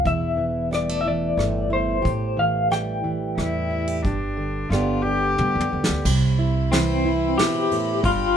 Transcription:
0.04 1.34 E1 medium
0.04 2.04 E2 medium
0.04 1.69 E4 medium
0.04 0.68 E5 medium
0.04 kick medium
0.04 closed hi-hat soft
0.37 1.05 E3 medium
0.71 0.89 G3 medium
0.71 1.00 D5 medium
0.71 cross-stick medium
0.71 closed hi-hat soft
0.89 1.36 A3 soft
1.01 1.06 E5 medium
1.05 2.01 E3 medium
1.05 1.73 D5 medium
1.37 2.00 G1 medium
1.37 2.00 A3 medium
1.37 cross-stick medium
1.37 closed hi-hat soft
1.70 2.02 E4 medium
1.70 2.41 C5 medium
2.02 3.34 A1 medium
2.02 4.03 A2 medium
2.02 3.70 G4 medium
2.02 kick medium
2.02 closed hi-hat soft
2.37 3.03 E3 medium
2.37 2.71 F5 medium
2.70 3.38 G3 medium
2.70 5.34 G5 medium
2.70 cross-stick medium
2.70 closed hi-hat soft
3.04 4.00 E3 medium
3.38 4.00 E2 medium
3.38 4.71 G3 medium
3.38 4.04 E4 medium
3.38 cross-stick medium
3.38 closed hi-hat soft
3.71 3.88 E4 medium
3.88 4.03 G4 soft
4.03 4.67 G1 medium
4.03 4.67 G2 medium
4.03 4.71 D4 medium
4.03 4.67 G4 medium
4.03 kick medium
4.03 closed hi-hat soft
4.37 4.70 D3 medium
4.69 5.34 G1 medium
4.69 6.01 G2 medium
4.69 5.04 D3 medium
4.69 5.38 B3 medium
4.69 6.02 D4 medium
4.69 5.03 F4 medium
4.69 cross-stick medium
4.69 closed hi-hat soft
4.74 6.02 G4 medium
5.02 5.71 D3 medium
5.02 6.03 G4 loud
5.38 5.53 G2 medium
5.38 6.01 B3 medium
5.38 high tom soft
5.55 5.70 F2 medium
5.60 mid tom soft
5.72 5.87 E2 medium
5.72 6.05 D3 medium
5.84 snare medium
5.89 6.04 D2 medium
6.05 7.33 C2 medium
6.05 6.71 C3 medium
6.05 8.01 E4 medium
6.05 8.01 C5 medium
6.05 8.36 B5 medium
6.05 kick medium
6.05 crash medium
6.39 7.04 E4 medium
6.72 7.99 E3 medium
6.72 7.39 C4 medium
6.72 snare medium
6.72 ride medium
7.05 8.04 E4 medium
7.38 7.71 B2 medium
7.38 7.99 G4 loud
7.38 snare medium
7.38 ride soft
7.71 8.04 A2 medium
7.71 ride soft
8.02 8.36 G1 medium
8.02 8.36 G2 medium
8.02 8.36 F4 medium
8.02 8.36 G4 medium
8.02 8.36 G5 medium
8.02 kick medium
8.02 ride soft

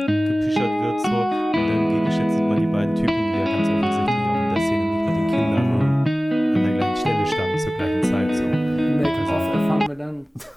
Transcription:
0.08 0.52 G#2 medium
0.08 1.06 D#4 medium
0.56 1.01 G#3 medium
0.56 1.04 G#4 medium
1.04 1.51 G#3 medium
1.04 1.53 F#4 loud
1.32 1.53 D#4 soft
1.54 2.01 E2 medium
1.54 2.05 E3 soft
1.54 3.58 G#3 soft
1.54 2.06 B3 soft
1.54 3.07 E4 medium
2.06 2.52 E3 medium
2.06 3.32 B3 soft
2.58 3.03 E3 medium
3.08 3.53 E2 medium
3.08 3.83 E4 loud
3.33 3.46 B3 soft
3.46 4.33 C#4 soft
3.58 4.03 E3 medium
3.58 6.06 G#3 soft
3.83 4.07 F#4 medium
4.08 4.53 B2 medium
4.08 4.56 G#4 loud
4.34 4.56 C#4 soft
4.56 5.03 E2 medium
4.56 6.04 E4 medium
5.08 5.52 E3 medium
5.33 6.03 C#4 soft
5.57 5.80 B2 medium
5.81 6.05 C#3 medium
6.06 6.50 D#3 medium
6.06 7.29 D#4 medium
6.31 6.56 B3 soft
6.55 7.00 F#3 medium
6.55 7.51 B3 soft
6.82 7.05 F#4 medium
7.05 7.49 D#3 medium
7.05 7.30 G#4 loud
7.32 9.05 A4 loud
7.54 7.98 D#3 medium
7.80 8.29 D#4 soft
8.03 8.48 F#3 medium
8.03 8.53 B3 soft
8.29 8.78 D#4 soft
8.53 8.98 D#3 medium
8.53 9.01 B3 soft
8.78 9.06 D#4 soft
9.03 9.49 E2 medium
9.03 9.80 E4 medium
9.28 9.86 C#4 soft
9.54 9.86 E3 medium
9.54 9.86 G#3 soft
9.81 9.86 G#4 medium

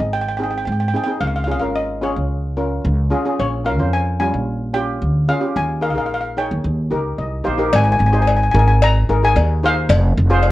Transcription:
0.00 0.64 G#1 medium
0.00 0.17 C4 medium
0.00 0.18 D#4 medium
0.00 0.18 G#4 medium
0.00 0.07 D#5 soft
0.13 0.20 G5 medium
0.21 0.27 G5 medium
0.28 0.36 G5 medium
0.37 0.72 C4 medium
0.37 0.72 D#4 medium
0.37 0.72 G#4 medium
0.37 0.42 G5 medium
0.44 0.49 G5 medium
0.51 0.56 G5 medium
0.58 0.64 G5 medium
0.65 0.93 G#2 medium
0.65 0.71 G5 soft
0.72 0.79 G5 medium
0.80 0.87 G5 medium
0.88 0.95 G5 medium
0.94 1.02 C4 medium
0.94 1.02 D#4 medium
0.94 1.02 G#4 medium
0.94 1.03 G5 medium
1.04 1.21 C4 medium
1.04 1.21 D#4 medium
1.04 1.11 G5 medium
1.08 1.21 G#4 medium
1.21 1.62 C#2 medium
1.21 1.26 F5 medium
1.27 1.35 F5 medium
1.36 1.43 F5 medium
1.44 1.56 C#4 medium
1.44 1.56 F4 medium
1.44 1.56 G#4 medium
1.44 1.50 F5 medium
1.52 1.58 F5 medium
1.60 2.14 G#1 medium
1.60 1.86 C#4 medium
1.60 1.86 F4 medium
1.60 1.86 A#4 medium
1.60 1.67 F5 medium
1.76 2.04 D#5 medium
2.01 2.35 C#4 medium
2.01 2.35 F4 medium
2.01 2.35 G#4 medium
2.01 2.80 C#5 medium
2.16 2.81 C#2 medium
2.57 2.90 C#4 medium
2.57 2.90 F4 medium
2.57 2.90 A#4 medium
2.85 3.10 C#2 medium
3.10 3.19 C#4 medium
3.10 3.19 F4 medium
3.10 3.20 G#4 medium
3.25 3.39 C#4 medium
3.25 3.39 F4 medium
3.25 3.39 G#4 medium
3.39 3.80 A#1 medium
3.39 3.67 C#5 medium
3.65 3.73 C#4 medium
3.65 3.74 F4 medium
3.65 3.74 A#4 medium
3.65 3.94 F5 medium
3.78 4.31 F2 medium
3.78 4.03 C#4 medium
3.78 4.04 F4 medium
3.78 4.04 C5 medium
3.93 4.18 G#5 medium
4.19 4.53 G3 medium
4.19 4.52 C#4 medium
4.19 4.53 F4 medium
4.19 4.76 G#5 medium
4.34 4.98 A#1 medium
4.73 5.07 C#4 medium
4.73 5.07 F4 medium
4.73 5.07 G4 medium
4.73 5.30 G5 medium
5.02 5.27 D2 medium
5.28 5.37 C#4 medium
5.28 5.37 F4 medium
5.28 5.37 G#4 medium
5.28 5.57 F5 medium
5.40 5.55 C#4 medium
5.40 5.55 F4 medium
5.40 5.55 G4 medium
5.56 5.97 D#2 medium
5.56 5.84 G#5 medium
5.81 5.90 D#4 medium
5.81 5.91 G#4 medium
5.81 5.91 A#4 medium
5.81 5.89 F5 medium
5.90 5.97 F5 medium
5.95 6.48 A#1 medium
5.95 6.20 D#4 medium
5.95 6.20 G#4 medium
5.95 6.21 A#4 medium
5.95 6.05 F5 medium
6.06 6.13 F5 medium
6.14 6.20 F5 medium
6.21 6.29 F5 medium
6.37 6.64 D#4 medium
6.37 6.65 G#4 medium
6.37 6.65 C#5 medium
6.37 7.42 G5 medium
6.51 6.64 D#2 medium
6.64 6.90 D#2 medium
6.91 7.16 C#2 medium
6.91 7.24 D#4 medium
6.91 7.24 G4 medium
6.91 7.24 A#4 medium
7.19 7.43 C2 medium
7.19 7.44 D#5 medium
7.44 7.71 A#1 medium
7.44 7.53 D#4 medium
7.44 7.54 G4 medium
7.44 7.54 C5 medium
7.44 7.70 F5 medium
7.58 7.72 D#4 medium
7.58 7.73 G4 medium
7.58 7.73 A#4 medium
7.73 7.99 G#1 loud
7.73 7.82 G#5 medium
7.73 cowbell medium
7.84 7.90 G#5 medium
7.92 7.98 G#5 medium
7.99 8.51 G#1 medium
7.99 8.05 G#5 medium
8.06 8.12 G#5 medium
8.12 8.37 D#4 medium
8.12 8.38 G#4 medium
8.12 8.38 C5 medium
8.12 8.20 G#5 medium
8.22 8.28 G#5 medium
8.27 8.35 G#5 medium
8.27 cowbell medium
8.36 8.42 G#5 medium
8.43 8.50 G#5 medium
8.51 9.06 G#1 loud
8.51 8.87 D#4 medium
8.51 8.87 G#4 medium
8.51 8.87 A#4 medium
8.51 8.57 G#5 medium
8.59 8.65 G#5 medium
8.68 8.73 G#5 medium
8.82 9.24 A#5 loud
8.82 cowbell loud
9.09 9.34 G#1 medium
9.09 9.17 D#4 medium
9.09 9.17 G#4 medium
9.09 9.17 A#4 medium
9.23 9.47 D#4 medium
9.23 9.47 G#4 medium
9.23 9.47 A#4 medium
9.23 9.65 G#5 loud
9.36 9.87 D#2 loud
9.36 cowbell medium
9.63 9.90 D#4 medium
9.63 9.90 G#4 medium
9.63 9.90 C5 medium
9.63 10.51 F5 medium
9.89 10.15 F1 loud
9.89 cowbell medium
10.17 10.51 F1 loud
10.30 10.51 F4 medium
10.30 10.51 G#4 medium
10.30 10.51 C5 loud
10.43 cowbell medium

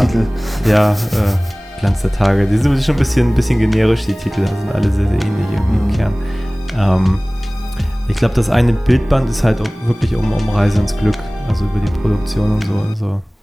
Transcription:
0.00 0.73 F1 loud
0.00 2.92 F3 medium
0.00 2.93 G#3 medium
0.00 0.22 A#3 medium
0.00 2.94 C4 medium
0.00 0.21 G4 medium
0.00 0.21 A#4 medium
0.00 5.16 D#5 medium
0.00 2.95 F5 medium
0.00 2.95 G5 medium
0.00 kick loud
0.00 closed hi-hat medium
0.04 2.95 D#4 medium
0.04 2.96 G4 medium
0.76 finger snap loud
0.76 closed hi-hat medium
1.13 1.49 F2 loud
1.13 kick loud
1.13 closed hi-hat medium
1.50 closed hi-hat medium
1.87 2.58 F1 loud
1.87 kick medium
1.87 closed hi-hat medium
2.24 finger snap loud
2.24 closed hi-hat medium
2.61 2.97 D#1 loud
2.61 kick medium
2.94 5.14 F3 medium
2.94 5.15 A#3 medium
2.98 4.05 A#1 loud
2.98 5.16 C4 medium
2.98 5.18 D#4 medium
2.98 5.18 G#4 medium
2.98 5.18 A#5 medium
2.98 kick loud
2.98 closed hi-hat medium
3.03 4.09 G#4 medium
3.72 finger snap loud
3.72 closed hi-hat medium
4.09 4.29 D#5 medium
4.09 closed hi-hat medium
4.22 closed hi-hat medium
4.31 4.46 F4 medium
4.31 4.45 G5 medium
4.31 closed hi-hat medium
4.46 4.67 G4 medium
4.46 4.66 F5 medium
4.46 closed hi-hat medium
4.67 4.82 G#4 medium
4.67 5.02 D#5 medium
4.83 5.19 C2 loud
4.83 5.04 C5 medium
4.83 kick medium
4.83 closed hi-hat medium
5.04 5.40 A#4 medium
5.04 5.19 F5 medium
5.18 5.93 E3 medium
5.18 5.94 A#3 medium
5.18 5.93 C4 medium
5.18 5.95 D4 medium
5.18 5.94 A#4 medium
5.18 5.94 E5 medium
5.18 5.40 G5 medium
5.18 5.94 C6 medium
5.18 finger snap loud
5.18 closed hi-hat medium
5.22 5.95 G4 medium
5.42 5.56 G#5 medium
5.57 5.93 C2 loud
5.57 5.92 A#5 medium
5.57 kick loud
5.90 7.74 F3 medium
5.90 7.75 G#3 medium
5.94 7.02 F1 loud
5.94 8.88 G#3 medium
5.94 7.76 C4 medium
5.94 7.77 D#4 medium
5.94 8.88 G5 medium
5.94 8.88 D#6 medium
5.94 kick loud
5.94 closed hi-hat medium
5.99 7.78 G4 medium
6.68 finger snap loud
6.68 closed hi-hat medium
7.06 7.77 F1 loud
7.06 kick loud
7.06 closed hi-hat medium
7.43 closed hi-hat medium
7.79 8.51 F1 medium
7.79 kick medium
7.79 closed hi-hat medium
8.17 8.37 G#4 medium
8.17 finger snap loud
8.17 closed hi-hat medium
8.38 8.53 C5 medium
8.54 8.90 F1 loud
8.54 8.74 A#4 medium
8.54 kick loud
8.75 9.10 G#4 medium
8.86 10.70 F3 medium
8.86 10.71 A#3 medium
8.91 9.62 D#1 loud
8.91 10.72 D4 medium
8.91 10.74 D#4 medium
8.91 11.84 G4 medium
8.91 11.84 G5 medium
8.91 11.84 D6 medium
8.91 kick loud
8.91 closed hi-hat medium
8.95 10.75 G4 medium
9.65 finger snap loud
9.65 closed hi-hat medium
10.02 10.73 D#1 loud
10.02 kick loud
10.02 closed hi-hat medium
10.24 10.59 F3 medium
10.24 10.59 D4 medium
10.39 closed hi-hat medium
10.61 10.76 G3 medium
10.61 10.75 D#4 medium
10.74 11.47 D#1 loud
10.74 11.81 F3 medium
10.74 11.87 A#3 medium
10.74 11.88 D#4 medium
10.74 10.96 F4 medium
10.74 11.87 D5 medium
10.74 11.10 D#5 medium
10.74 kick medium
10.74 closed hi-hat medium
10.78 11.88 G4 medium
10.97 11.83 A#3 medium
10.97 11.83 G4 medium
11.13 11.33 F5 medium
11.13 finger snap loud
11.13 closed hi-hat medium
11.34 11.49 G5 medium
11.50 11.86 D#1 loud
11.50 11.84 C6 medium
11.50 kick loud
11.82 12.94 F3 medium
11.82 12.94 G#3 medium
11.87 12.58 F1 loud
11.87 12.94 G#3 medium
11.87 12.94 C4 medium
11.87 12.94 D#4 medium
11.87 12.94 G5 medium
11.87 12.94 D#6 medium
11.87 kick loud
11.87 closed hi-hat medium
11.91 12.94 G4 medium
12.61 finger snap loud
12.61 closed hi-hat medium

